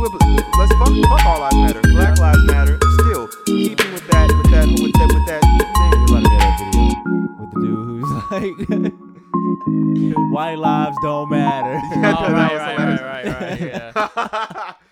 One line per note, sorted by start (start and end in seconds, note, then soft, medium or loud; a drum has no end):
0.05 shaker medium
0.20 0.34 G#1 medium
0.20 0.41 G#3 medium
0.20 0.41 C4 medium
0.20 0.41 D#4 medium
0.20 0.41 G#4 medium
0.20 0.34 G#5 medium
0.20 kick loud
0.20 closed hi-hat medium
0.20 shaker soft
0.38 cross-stick medium
0.38 shaker medium
0.53 0.93 A#1 loud
0.53 0.66 C6 medium
0.53 shaker medium
0.71 cross-stick loud
0.71 shaker soft
0.86 1.06 G#3 medium
0.86 1.06 C4 medium
0.86 1.06 D#4 medium
0.86 1.06 G#4 medium
0.86 closed hi-hat medium
0.86 shaker medium
1.03 1.29 G#1 medium
1.03 1.15 A#5 medium
1.03 kick medium
1.03 cross-stick medium
1.03 shaker medium
1.18 1.65 G#5 medium
1.18 clap medium
1.18 shaker medium
1.36 shaker medium
1.51 1.65 G#1 loud
1.51 1.71 G#3 medium
1.51 1.72 C4 medium
1.51 1.72 D#4 medium
1.51 1.72 G#4 medium
1.51 closed hi-hat medium
1.51 shaker medium
1.68 shaker medium
1.83 2.35 D#2 loud
1.83 2.04 G3 loud
1.83 2.04 A#3 medium
1.83 2.04 D#4 medium
1.83 2.04 G4 loud
1.83 1.97 G6 medium
1.83 kick loud
1.83 shaker medium
2.01 shaker medium
2.16 closed hi-hat medium
2.16 shaker medium
2.33 2.71 C#2 medium
2.33 2.52 G3 medium
2.33 2.52 A#3 medium
2.33 2.53 D#4 medium
2.33 2.53 G4 medium
2.33 2.58 F6 medium
2.33 kick loud
2.33 shaker medium
2.49 cross-stick medium
2.49 shaker medium
2.66 shaker medium
2.82 3.07 D#2 medium
2.82 3.06 D#6 medium
2.82 cross-stick medium
2.82 closed hi-hat medium
2.82 shaker soft
2.99 cross-stick loud
2.99 shaker medium
3.14 shaker medium
3.31 shaker soft
3.46 3.67 G3 medium
3.46 3.67 A#3 medium
3.46 3.67 D#4 medium
3.46 3.67 G4 medium
3.46 closed hi-hat medium
3.46 shaker medium
3.64 shaker medium
3.79 cross-stick medium
3.79 clap medium
3.79 shaker medium
3.97 shaker medium
4.12 4.38 D#2 loud
4.12 4.32 G3 medium
4.12 4.32 A#3 medium
4.12 4.32 D#4 medium
4.12 4.33 G4 medium
4.12 4.25 C6 medium
4.12 kick loud
4.12 closed hi-hat medium
4.12 shaker medium
4.29 cross-stick loud
4.29 shaker medium
4.44 4.70 A#1 loud
4.44 4.90 G#3 medium
4.44 4.90 A#3 medium
4.44 4.90 C#4 medium
4.44 4.90 F4 loud
4.44 kick loud
4.44 shaker medium
4.62 shaker medium
4.77 closed hi-hat medium
4.77 shaker medium
4.94 5.20 C#2 medium
4.94 5.13 G#3 medium
4.94 5.13 A#3 medium
4.94 5.13 C#4 medium
4.94 5.14 F4 medium
4.94 5.06 A#5 medium
4.94 kick loud
4.94 shaker medium
5.10 cross-stick medium
5.10 shaker medium
5.27 shaker medium
5.42 5.56 A#1 medium
5.42 5.63 G#3 medium
5.42 5.63 A#3 medium
5.42 5.63 C#4 medium
5.42 5.63 F4 medium
5.42 5.55 G#5 medium
5.42 kick loud
5.42 closed hi-hat medium
5.42 shaker medium
5.60 cross-stick loud
5.60 shaker medium
5.75 6.14 C2 medium
5.75 5.88 C6 medium
5.75 shaker medium
5.92 cross-stick loud
5.92 shaker soft
6.07 6.28 G#3 medium
6.07 6.28 A#3 medium
6.07 6.28 C#4 medium
6.07 6.28 F4 medium
6.07 closed hi-hat medium
6.07 shaker medium
6.25 6.51 A#1 medium
6.25 6.36 A#5 medium
6.25 kick medium
6.25 cross-stick medium
6.25 shaker medium
6.40 6.87 G#5 medium
6.40 clap medium
6.40 shaker medium
6.58 shaker medium
6.73 6.86 A#1 medium
6.73 6.93 G#3 medium
6.73 6.93 A#3 medium
6.73 6.93 C#4 medium
6.73 6.93 F4 medium
6.73 closed hi-hat medium
6.73 shaker medium
6.90 shaker medium
7.05 7.26 F3 medium
7.05 7.26 G#3 medium
7.05 7.26 C#4 medium
7.05 7.26 F4 medium
7.05 7.19 F6 medium
7.55 7.74 F3 medium
7.55 7.74 G#3 medium
7.55 7.74 C#4 medium
7.55 7.74 F4 medium
7.55 7.80 D#6 medium
8.03 8.28 C#6 medium
8.68 8.89 F3 medium
8.68 8.89 G#3 medium
8.68 8.89 C#4 medium
8.68 8.89 F4 medium
9.33 9.54 F3 medium
9.33 9.54 G#3 medium
9.33 9.54 C#4 medium
9.33 9.54 F4 medium
9.33 9.47 C6 medium
9.66 10.12 D#3 medium
9.66 10.12 G#3 medium
9.66 10.12 C4 medium
9.66 10.12 D#4 medium
10.16 10.35 D#3 medium
10.16 10.35 G#3 medium
10.16 10.35 C4 medium
10.16 10.35 D#4 medium
10.16 10.28 A#5 medium
10.64 10.85 D#3 medium
10.64 10.85 G#3 medium
10.64 10.85 C4 medium
10.64 10.85 D#4 medium
10.64 10.77 G#5 medium
10.97 11.10 C6 medium
11.29 11.50 D#3 medium
11.29 11.50 G#3 medium
11.29 11.50 C4 medium
11.29 11.50 D#4 medium
11.47 11.58 A#5 medium
11.62 12.09 G#5 medium
11.94 12.15 D#3 medium
11.94 12.15 G#3 medium
11.94 12.15 C4 medium
11.94 12.15 D#4 medium
12.27 12.47 D#3 medium
12.27 12.48 G3 medium
12.27 12.48 A#3 medium
12.27 12.48 D#4 loud
12.27 12.40 G6 medium
12.77 12.96 D#3 medium
12.77 12.96 G3 medium
12.77 12.96 A#3 medium
12.77 12.96 D#4 medium
12.77 13.02 F6 medium